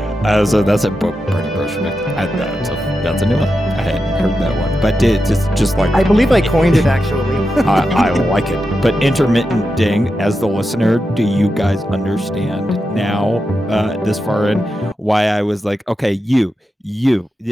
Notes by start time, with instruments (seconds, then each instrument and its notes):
Already playing: analog synth bass A1, analog synth pad E3 A3 D4 G4 C5, synth texture D5
0.21 synth arpeggio sound A2
0.48 synth arpeggio sound D3
0.74 synth arpeggio sound A3
1.01 synth arpeggio sound A3
1.27 analog synth bass G1, synth arpeggio sound G2, analog synth pad E3, lead electric guitar B4
1.36 analog synth pad A3 D4
1.54 synth arpeggio sound G2
1.68 analog synth pad G4 B4
1.81 synth arpeggio sound G3
2.07 synth arpeggio sound D3, lead electric guitar C5
2.34 synth arpeggio sound F#3, lead electric guitar D5
2.60 synth arpeggio sound B2
2.87 synth arpeggio sound D3
3.13 synth arpeggio sound G2
3.40 synth arpeggio sound G2, lead electric guitar E5
3.66 synth arpeggio sound G3
3.93 synth arpeggio sound D3
4.20 synth arpeggio sound F#3
4.46 synth arpeggio sound B2, lead electric guitar D5
4.73 synth arpeggio sound D3
4.99 synth arpeggio sound G2
5.26 synth arpeggio sound G2
5.52 synth arpeggio sound G3
5.78 synth arpeggio sound D3, lead electric guitar F#4
6.05 synth arpeggio sound F#3, lead electric guitar G4
6.32 synth arpeggio sound B2
6.58 synth arpeggio sound D3, lead electric guitar G4
6.85 synth arpeggio sound G2
7.11 synth arpeggio sound G2
7.38 synth arpeggio sound G3
7.65 synth arpeggio sound D3
7.91 synth arpeggio sound F#3
8.18 synth arpeggio sound B2
8.44 synth arpeggio sound D3
8.71 synth arpeggio sound G2
8.97 synth arpeggio sound D3
9.24 synth arpeggio sound B3
9.51 synth arpeggio sound F#3
9.77 synth arpeggio sound G2
10.04 synth arpeggio sound G2
10.30 synth arpeggio sound G3
10.57 synth arpeggio sound D3
10.83 synth arpeggio sound F#3
11.10 synth arpeggio sound B2
11.36 synth arpeggio sound D3
11.63 synth arpeggio sound G2
11.89 synth arpeggio sound G2
12.16 synth arpeggio sound G3
12.42 synth arpeggio sound D3
12.69 synth arpeggio sound F#3
12.96 synth arpeggio sound B2
13.22 synth arpeggio sound D3
13.49 synth arpeggio sound G2
13.75 synth arpeggio sound G2
14.02 synth arpeggio sound G3
14.28 synth arpeggio sound D3
14.55 synth arpeggio sound F#3
14.82 synth arpeggio sound B2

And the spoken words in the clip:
Uh, so that's a Bernie Bolshevik. I, that's a that's a new one. I hadn't heard that one, but did just just like I believe I coined it actually. I, I like it, but intermittent ding. As the listener, do you guys understand now uh, this far in why I was like, okay, you, you.